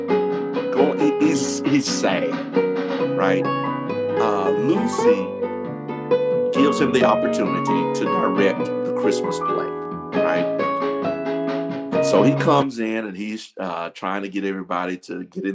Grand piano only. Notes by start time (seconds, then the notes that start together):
Already playing: E5 A5 B5
3.41 G#5
3.64 B5
4.76 A5
4.92 C#6
7.67 A#5
9.24 B5
9.41 D6
10.14 G#5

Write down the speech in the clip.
going. He's he's sad, right? Uh, Lucy gives him the opportunity to direct the Christmas play, right? And so he comes in and he's uh, trying to get everybody to get in